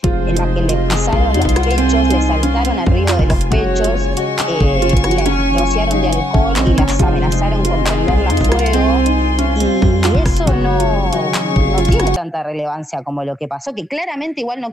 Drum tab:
HH |x--------x--------x-----x-----------x-x-x-x-x-x-|x--------x--------x-----x-----------x-----o--x--|x--------x--------x-----x-----------x-x-x-x-x-x-|x--------x--------x-----x-----------x-----x--x--|
CP |------------------------x-----------------------|------------------------------------x-----------|------------------------x-----------------------|------------------------------------x--------x--|
SD |------------------------------------------r-----|------------------------------------------r-----|------------------------------------------r-----|------------------------------------------r-----|
BD |o-----------------------------o--------o--------|------------------------------o--------o--o-----|o-----------------------------o--------o--------|------------------------------o--------o--o-----|

HH |x--------x--------x-----x-----------x-x-x-x-x-x-|x--------x--------x-----x-----------x-----o--x--|x--------x--------x-----x-----------x-x-x-x-x---|
CP |------------------------x-----------------------|------------------------------------x-----------|------------------------x-----------------------|
SD |------------------------------------------r-----|------------------------------------------r-----|------------------------------------------r-----|
BD |o-----------------------------o--------o--------|------------------------------o--------o--o-----|o-----------------------------o--------o--------|